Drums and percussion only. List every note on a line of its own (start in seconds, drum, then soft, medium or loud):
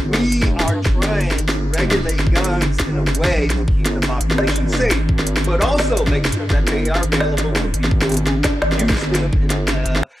0.14 snare medium
0.32 closed hi-hat medium
0.42 kick medium
0.42 snare soft
0.60 snare medium
0.68 closed hi-hat medium
0.85 kick loud
0.85 snare medium
1.03 snare medium
1.03 closed hi-hat medium
1.21 closed hi-hat soft
1.31 snare medium
1.38 closed hi-hat medium
1.49 snare medium
1.74 closed hi-hat medium
1.79 snare medium
1.91 snare medium
2.09 closed hi-hat medium
2.19 snare soft
2.27 kick loud
2.37 snare medium
2.44 closed hi-hat medium
2.62 snare soft
2.62 closed hi-hat soft
2.80 kick medium
2.80 snare medium
2.80 closed hi-hat medium
3.07 snare medium
3.15 closed hi-hat medium
3.25 kick medium
3.25 snare medium
3.50 snare medium
3.50 closed hi-hat medium
3.68 kick loud
3.86 snare medium
3.86 closed hi-hat medium
4.03 snare medium
4.03 closed hi-hat soft
4.21 closed hi-hat medium
4.31 snare medium
4.38 snare loud
4.48 snare medium
4.56 closed hi-hat medium
4.74 snare medium
4.91 snare medium
4.91 closed hi-hat medium
5.09 kick loud
5.19 snare soft
5.27 closed hi-hat medium
5.37 snare medium
5.44 closed hi-hat soft
5.62 kick medium
5.62 snare medium
5.62 closed hi-hat medium
5.79 snare loud
5.79 snare medium
5.97 closed hi-hat medium
6.07 kick loud
6.07 snare medium
6.25 snare medium
6.32 closed hi-hat medium
6.50 kick loud
6.50 snare soft
6.68 snare medium
6.68 closed hi-hat medium
6.85 closed hi-hat soft
6.95 snare soft
7.03 closed hi-hat medium
7.13 snare medium
7.20 snare loud
7.38 snare soft
7.38 closed hi-hat medium
7.56 snare medium
7.74 closed hi-hat medium
7.84 snare soft
7.91 kick loud
8.02 snare medium
8.09 closed hi-hat soft
8.12 closed hi-hat soft
8.14 closed hi-hat soft
8.17 closed hi-hat medium
8.27 snare soft
8.27 closed hi-hat soft
8.44 kick medium
8.44 snare medium
8.44 closed hi-hat medium
8.62 snare loud
8.72 snare soft
8.79 closed hi-hat medium
8.89 kick loud
8.89 snare medium
8.93 snare medium
8.97 snare soft
9.02 snare soft
9.15 snare soft
9.15 closed hi-hat medium
9.33 kick loud
9.50 snare soft
9.50 closed hi-hat medium
9.68 snare medium
9.68 closed hi-hat soft
9.86 closed hi-hat medium
9.96 snare soft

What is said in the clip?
we are trying to regulate guns in a way to keep the population safe, but also make sure that they are available for people who use them and, uh,